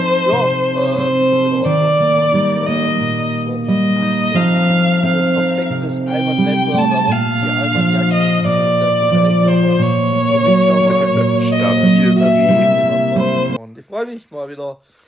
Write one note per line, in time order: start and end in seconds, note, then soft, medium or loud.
0.00 1.65 F3 soft
0.00 0.97 C4 soft
0.00 2.34 D#4 soft
0.00 1.31 A4 soft
0.00 0.99 C5 medium
0.32 1.65 C3 soft
0.98 1.61 C4 soft
0.98 1.62 C5 medium
1.32 1.61 A4 soft
1.65 4.31 D#3 soft
1.65 2.62 D5 medium
2.00 2.66 A#3 soft
2.33 3.67 G3 soft
2.33 4.01 D#4 soft
2.62 2.68 D5 soft
2.67 4.35 A#3 soft
2.67 3.34 D#5 medium
3.00 4.31 A#2 soft
3.68 4.31 G3 soft
3.68 4.38 D#5 medium
4.02 4.31 D#4 soft
4.34 6.38 F3 medium
4.34 5.02 C4 soft
4.34 4.68 D#4 soft
4.34 5.04 A4 soft
4.34 5.03 F5 medium
4.69 5.36 D#4 soft
5.03 7.04 C4 soft
5.03 7.04 A4 soft
5.03 5.68 F5 medium
5.37 7.04 D#4 soft
5.70 7.07 C3 soft
6.09 6.80 G5 medium
6.38 6.73 G3 soft
6.74 7.08 A3 soft
6.78 7.14 A5 medium
7.08 8.44 A#2 soft
7.12 8.12 F5 medium
7.42 8.10 D4 soft
7.75 9.10 F3 soft
7.75 9.45 F4 soft
8.13 8.43 D#5 medium
8.45 9.76 A#2 soft
8.45 9.41 D5 medium
9.12 9.79 F3 soft
9.41 9.50 D5 soft
9.46 9.76 F4 soft
9.46 9.83 C5 medium
9.79 11.13 A#2 medium
9.79 11.49 C#5 medium
10.13 10.80 A#3 soft
10.47 11.81 F#3 soft
10.47 12.14 F#4 soft
10.80 12.49 A#3 soft
11.14 12.44 A#2 soft
11.52 12.12 D#5 medium
11.82 12.44 F#3 soft
12.16 12.45 F#4 soft
12.16 13.13 E5 medium
12.48 13.56 C3 medium
12.48 13.14 G3 soft
12.48 12.82 A#3 soft
12.48 13.15 E4 soft
12.48 13.56 A#4 soft
12.83 13.48 A#3 soft
13.15 13.56 G3 soft
13.15 13.56 E4 soft
13.15 13.48 C5 medium
13.49 13.56 A#3 soft